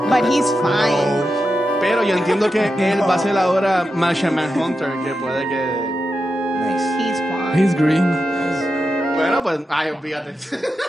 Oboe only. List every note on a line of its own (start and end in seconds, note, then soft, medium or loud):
0.02 0.22 G4 medium
0.21 0.42 B4 medium
0.40 0.62 G4 medium
0.60 0.79 B4 medium
0.79 1.01 G4 medium
0.99 1.23 B4 medium
1.22 1.47 G4 medium
1.45 1.66 B4 medium
1.67 1.92 G4 medium
1.90 2.15 B4 medium
2.13 2.35 G4 medium
2.33 2.56 B4 medium
2.58 2.81 G4 medium
2.80 3.04 C5 medium
3.02 3.26 G4 medium
3.25 3.47 C5 medium
3.47 3.71 G4 medium
3.69 3.92 C5 medium
3.91 4.15 G4 medium
4.13 4.36 C5 medium
4.37 4.60 G4 medium
4.58 4.85 C5 medium
4.84 5.07 G4 medium
5.06 5.27 C5 medium
6.54 7.73 C5 medium
7.77 9.03 C5 loud
9.01 9.40 A#4 medium